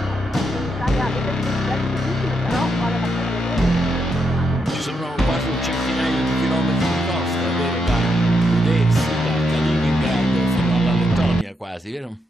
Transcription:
Already playing: picked electric bass C1, distorted electric guitar C2 G2
0.33 picked electric bass C1, distorted electric guitar C2 G2, snare, crash
0.87 picked electric bass C1, distorted electric guitar C2 G2 C3, kick, crash
1.43 crash
1.97 crash
2.49 picked electric bass A#1, distorted electric guitar A#2 F3 A#3, snare, crash
3.05 crash
3.56 picked electric bass F1, distorted electric guitar F2 C3 F3, kick, crash
4.10 picked electric bass F1, distorted electric guitar F2 C3, crash
4.66 snare, crash
5.18 picked electric bass C2, distorted electric guitar C3 G3 C4, kick, crash
5.73 crash
6.01 snare
6.27 crash
6.80 picked electric bass F2, distorted electric guitar F3 C4 F4, snare, crash
7.34 crash
7.87 picked electric bass A#1, distorted electric guitar A#2 F3 A#3, kick, crash
8.41 crash
8.95 picked electric bass D#2, distorted electric guitar D#3 A#3 D#4, snare, crash
9.49 crash
10.03 picked electric bass C2, distorted electric guitar C3 G3 C4, snare
10.56 picked electric bass A#1, distorted electric guitar A#2 F3 A#3, high tom
10.84 high tom
11.11 picked electric bass F1, distorted electric guitar F2 C3 F3, mid tom

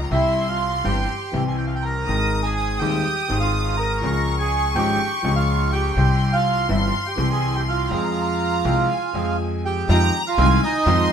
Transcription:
Already playing: violin section A#5
0.11 upright bass C2, grand piano C2 C3 G3 C4 G4, bandoneon E4 E5, violin section C6
0.48 bandoneon F4 F5
0.84 upright bass G1, grand piano G1 G2 E3 G3 C4 G4, bandoneon G4 G5
1.32 upright bass C2, grand piano C2 C3 E3 G3 C4
1.36 grand piano G4
1.48 bandoneon G#5
1.58 bandoneon G5
1.66 bandoneon F5
1.75 bandoneon G5
1.82 bandoneon A#4 A#5
2.06 upright bass G#1, grand piano G#1 G#2 D#3 G#3 C4, violin section D#6
2.10 grand piano G#4
2.43 bandoneon G#4 G#5
2.56 violin section D#6
2.79 grand piano D#1 D#2 D#3 G#3 C4 G#4, upright bass D#2, bandoneon G4 G5
3.28 upright bass G#1, grand piano G#1 G#2 D#3 G#3 C4 G#4
3.40 bandoneon F4 F5
3.77 bandoneon A#4 A#5
4.01 upright bass C#2, grand piano C#2 C#3 F3 G#3 C#4, violin section C#6
4.05 grand piano G#4
4.39 bandoneon G#4 G#5
4.75 upright bass G#1, grand piano G#1 G#2 F3 G#3 C#4 G#4, bandoneon G4 G5
5.22 upright bass C#2, grand piano C#2 C#3 F3 G#3 C#4
5.27 grand piano G#4
5.36 bandoneon F4 F5
5.72 bandoneon G4 G5
5.96 upright bass C2, grand piano C2 C3 G3 C4 G4, violin section C6
6.33 bandoneon F4 F5
6.69 grand piano G1 G2 E3 G3 C4 G4, upright bass G1, bandoneon E4 E5
6.82 bandoneon F4 F5
7.06 bandoneon G4 G5
7.16 upright bass C2, grand piano C2 C3 E3 G3 C4
7.20 grand piano G4
7.31 bandoneon G#4 G#5
7.56 bandoneon G4 G5
7.68 bandoneon F4 F5
7.90 grand piano F2 F3 G#3 C4 G#4, upright bass F2, violin section A#5
8.65 upright bass C2, grand piano C2 C3 F3 G#3 C4 G#4
8.90 violin section G#5
9.13 upright bass F2, grand piano F2 F3 G#3 C4
9.17 grand piano G#4
9.65 bandoneon G4 G5
9.89 upright bass F2, grand piano F2 D#3 F3 G#3 C4 F4, string section G#3 D#4 F4, violin section A#5
10.27 bandoneon F4 F5
10.38 upright bass C2, grand piano C2 C3 D#3 G#3 C4 F4, string section G#3 D#4 F4, violin section G#5
10.64 bandoneon D#4 D#5
10.86 upright bass F2, grand piano F2 D#3 F3 G#3 C4 F4, string section G#3 D#4 F4, violin section C6

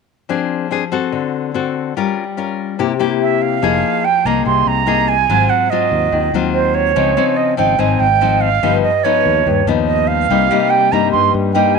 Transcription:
0.29 nylon-string guitar F3 C4 D4 G#4
0.71 nylon-string guitar C4 D4 G#4
0.92 nylon-string guitar C4 F#4 A4
1.12 nylon-string guitar D3
1.54 nylon-string guitar C4 F#4 A4
1.97 nylon-string guitar G3 C#4 F4 A#4
2.37 nylon-string guitar C#4 F4 A#4
2.79 nylon-string guitar C3 A#3 E4 G4
2.99 nylon-string guitar A#3 E4 G4
3.21 flute E5
3.42 flute F5
3.62 fingered electric bass F1, nylon-string guitar F3 A#3 D#4 G#4
4.04 flute G5
4.25 fingered electric bass C2, nylon-string guitar A#3 D#4 G#4, flute A#5
4.45 fingered electric bass C2, nylon-string guitar C3, flute C6
4.66 fingered electric bass C2, flute A#5
4.86 nylon-string guitar A#3 D#4 G#4
5.08 flute G#5
5.29 fingered electric bass G#1, nylon-string guitar G#2 F#3 C4 F4
5.49 flute F#5
5.70 nylon-string guitar F#3 C4 F4, flute D#5
5.92 fingered electric bass D#2
6.12 fingered electric bass D#2, nylon-string guitar D#3
6.34 fingered electric bass D#2, nylon-string guitar F#3 C4 F4
6.54 flute C5
6.74 flute C#5
6.96 fingered electric bass C#2, nylon-string guitar C#3 F3 C4 D#4
7.17 nylon-string guitar F3 C4 D#4
7.36 flute D#5
7.57 fingered electric bass G#1, nylon-string guitar F3 C4 D#4, flute G5
7.78 fingered electric bass G#1, nylon-string guitar G#2 F3 C4 D#4, flute G#5
7.99 fingered electric bass G#1, flute G5
8.21 nylon-string guitar F3 C4 D#4
8.40 flute F5
8.63 fingered electric bass G1, nylon-string guitar G2 F3 B3 D#4
8.82 flute D#5
9.03 nylon-string guitar F3 B3 D#4, flute C#5
9.26 fingered electric bass D#2
9.46 fingered electric bass D#2, nylon-string guitar G2
9.67 fingered electric bass D#2, nylon-string guitar F3 B3 D#4
9.85 flute D#5
10.07 flute F5
10.29 fingered electric bass C2, nylon-string guitar C3 G3 A#3 D#4
10.51 nylon-string guitar G3 A#3 D#4
10.70 flute G5
10.92 fingered electric bass G2, nylon-string guitar G3 A#3 D#4, flute A#5
11.11 nylon-string guitar G2, fingered electric bass G2, flute C6
11.34 fingered electric bass G2
11.53 nylon-string guitar G3 A#3 D#4, flute G5
11.74 flute G#5

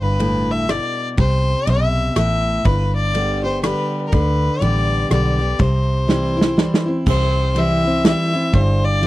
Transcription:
Already playing: fingered electric bass G1, steel-string acoustic guitar G2
0.03 fiddle B4
0.20 steel-string acoustic guitar A2, ride
0.51 fiddle E5
0.69 steel-string acoustic guitar B2, fiddle D5, cross-stick, ride
1.17 fingered electric bass C2, steel-string acoustic guitar C3, fiddle C5, kick, ride
1.67 fingered electric bass B1, steel-string acoustic guitar B2, fiddle E5, ride
2.16 fingered electric bass A1, steel-string acoustic guitar A2, fiddle E5, cross-stick, ride
2.65 fingered electric bass G1, steel-string acoustic guitar G2, fiddle B4, kick, ride
2.96 fiddle D5
3.14 steel-string acoustic guitar D3 G3 B3 G4, ride
3.44 steel-string acoustic guitar B3 G4, fiddle C5
3.63 steel-string acoustic guitar D3 G3 B3 G4, fiddle B4, cross-stick, ride
4.07 fiddle A#4
4.12 fingered electric bass D2, steel-string acoustic guitar D3, fiddle B4, kick, ride
4.60 fingered electric bass A1, steel-string acoustic guitar D3 G3 B3 G4, fiddle D5, ride
5.09 fingered electric bass B1, steel-string acoustic guitar D3 G3 B3 G4, fiddle D5, cross-stick, ride
5.39 steel-string acoustic guitar B3 G4
5.59 fingered electric bass C2, steel-string acoustic guitar C3, fiddle C5, kick, ride
6.07 steel-string acoustic guitar E3 G3 C4 E4, snare
6.37 steel-string acoustic guitar C4 E4
6.41 snare
6.57 steel-string acoustic guitar E3 G3 C4 E4, snare
6.74 snare
6.86 steel-string acoustic guitar C4 E4
7.06 fingered electric bass C2, steel-string acoustic guitar C3, fiddle C5, kick, crash
7.55 steel-string acoustic guitar E3 G3 C4 E4, ride
7.59 fiddle E5
7.84 steel-string acoustic guitar C4 E4
8.04 steel-string acoustic guitar E3 G3 C4 E4, fiddle E5, snare, ride
8.33 steel-string acoustic guitar C4 E4
8.53 fingered electric bass G1, steel-string acoustic guitar G2, fiddle C5, kick, ride
8.85 fiddle D5
9.02 steel-string acoustic guitar E3 G3, ride

